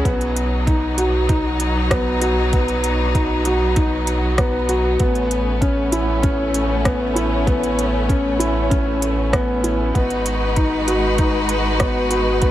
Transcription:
0.05 4.97 B1 medium
0.05 4.96 F#3 medium
0.05 9.90 B3 medium
0.05 0.34 B3 medium
0.05 4.96 D#4 loud
0.05 kick loud
0.05 closed hi-hat soft
0.21 closed hi-hat soft
0.36 closed hi-hat medium
0.67 0.96 D#4 medium
0.67 kick loud
0.67 closed hi-hat soft
0.97 1.27 F#4 medium
0.97 closed hi-hat medium
1.29 1.58 D#4 medium
1.29 kick loud
1.29 closed hi-hat soft
1.60 closed hi-hat medium
1.91 2.08 B3 medium
1.91 kick loud
1.91 cross-stick medium
1.91 closed hi-hat soft
2.21 2.51 F#4 medium
2.21 closed hi-hat medium
2.53 2.82 B3 medium
2.53 kick loud
2.53 closed hi-hat soft
2.68 closed hi-hat soft
2.84 closed hi-hat medium
3.15 3.44 D#4 medium
3.15 kick loud
3.15 closed hi-hat soft
3.45 3.75 F#4 medium
3.45 closed hi-hat medium
3.76 4.05 D#4 medium
3.76 kick loud
3.76 closed hi-hat soft
4.07 closed hi-hat medium
4.38 4.56 B3 loud
4.38 kick loud
4.38 cross-stick medium
4.38 closed hi-hat soft
4.69 4.98 F#4 medium
4.69 closed hi-hat medium
5.00 9.92 A1 medium
5.00 9.91 A3 medium
5.00 5.29 B3 medium
5.00 9.91 C#4 medium
5.00 kick loud
5.00 closed hi-hat soft
5.15 closed hi-hat soft
5.31 closed hi-hat medium
5.61 5.91 C#4 medium
5.61 kick loud
5.61 closed hi-hat soft
5.92 6.22 E4 medium
5.92 closed hi-hat medium
6.23 6.52 C#4 medium
6.23 kick loud
6.23 closed hi-hat soft
6.54 closed hi-hat medium
6.85 7.03 B3 medium
6.85 kick loud
6.85 cross-stick medium
6.85 closed hi-hat soft
7.15 7.45 E4 medium
7.15 closed hi-hat medium
7.47 7.76 B3 medium
7.47 kick loud
7.47 closed hi-hat soft
7.63 closed hi-hat soft
7.79 closed hi-hat medium
8.08 8.38 C#4 medium
8.08 kick loud
8.08 closed hi-hat soft
8.39 8.69 E4 medium
8.39 closed hi-hat medium
8.70 9.00 C#4 medium
8.70 kick loud
8.70 closed hi-hat soft
9.02 closed hi-hat medium
9.33 9.50 B3 loud
9.33 kick loud
9.33 cross-stick medium
9.33 closed hi-hat soft
9.63 9.93 E4 medium
9.63 closed hi-hat medium
9.94 12.51 G#1 medium
9.94 12.51 G#3 medium
9.94 10.24 B3 medium
9.94 12.51 D#4 medium
9.94 12.51 F#4 medium
9.94 12.51 B4 loud
9.94 kick loud
9.94 closed hi-hat soft
10.10 closed hi-hat soft
10.26 closed hi-hat medium
10.56 10.86 D#4 medium
10.56 kick loud
10.56 closed hi-hat soft
10.87 11.17 F#4 medium
10.87 closed hi-hat medium
11.18 11.48 D#4 medium
11.18 kick loud
11.18 closed hi-hat soft
11.49 closed hi-hat medium
11.80 11.98 B3 loud
11.80 kick loud
11.80 cross-stick medium
11.80 closed hi-hat soft
12.11 12.40 F#4 medium
12.11 closed hi-hat medium
12.42 12.51 B3 medium
12.42 kick loud
12.42 closed hi-hat soft

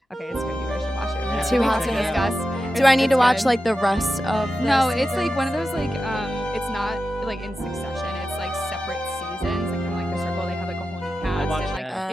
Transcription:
0.13 0.35 A#4 medium
0.32 2.07 C2 soft
0.32 2.07 C2 medium
0.32 2.07 C3 soft
0.32 2.06 D#3 soft
0.32 2.07 G3 soft
0.32 0.69 C5 medium
0.32 2.17 G5 medium
0.36 2.08 D#4 soft
0.69 0.76 D5 medium
0.75 0.82 C5 medium
0.82 1.03 D5 medium
1.01 1.12 D#5 medium
1.25 1.60 D5 medium
1.59 1.91 C5 medium
1.92 2.02 D#5 medium
2.15 3.88 F2 medium
2.15 3.88 F2 soft
2.15 3.87 C3 soft
2.15 3.88 F3 soft
2.15 3.88 A3 soft
2.15 3.89 F4 medium
2.15 2.37 D5 medium
2.15 3.95 F5 medium
2.39 2.56 C5 medium
2.55 2.61 A#4 soft
2.62 2.72 A4 medium
2.86 3.27 C5 medium
3.77 4.28 D5 medium
3.95 5.69 F2 medium
3.95 5.68 D3 soft
3.95 5.69 F3 medium
3.95 5.69 G#3 soft
3.95 5.69 F4 medium
3.95 5.78 F5 medium
4.33 4.63 D#5 medium
4.65 4.70 F5 medium
4.77 4.82 D#5 medium
4.88 4.98 D5 medium
5.00 5.10 D#5 medium
5.10 5.45 D5 medium
5.45 5.55 C5 medium
5.57 6.09 B4 medium
5.74 7.51 G1 medium
5.74 7.50 G2 soft
5.74 7.49 D3 soft
5.74 7.50 G3 soft
5.74 7.51 B3 soft
5.74 7.51 G4 soft
5.74 7.37 G5 medium
6.13 6.18 C5 medium
6.23 7.33 B4 medium
7.39 7.49 B4 medium
7.58 9.33 D#2 soft
7.58 9.34 D#2 soft
7.58 9.34 D#3 soft
7.58 9.33 G3 soft
7.58 9.34 A#3 soft
7.58 9.34 F4 soft
7.58 9.44 G5 medium
7.63 7.97 C5 medium
7.95 8.27 D5 medium
8.30 8.53 D#5 medium
8.53 8.87 D5 medium
8.88 9.22 C5 medium
9.22 9.32 D#5 medium
9.40 11.14 F2 medium
9.40 11.13 C3 soft
9.40 11.14 F3 medium
9.40 11.15 G#3 soft
9.40 11.15 F4 soft
9.40 11.23 F5 medium
9.44 9.67 D5 medium
9.67 9.88 C5 medium
9.90 10.10 G#4 medium
10.12 10.54 C5 medium
11.01 11.54 B4 medium
11.22 11.77 G1 medium
11.22 11.77 G2 medium
11.22 11.77 D3 soft
11.22 11.77 G3 soft
11.22 11.77 B3 soft
11.22 11.77 F4 soft
11.22 11.77 G5 medium
11.58 11.65 C5 medium
11.65 11.72 D5 medium
11.71 11.77 C5 medium

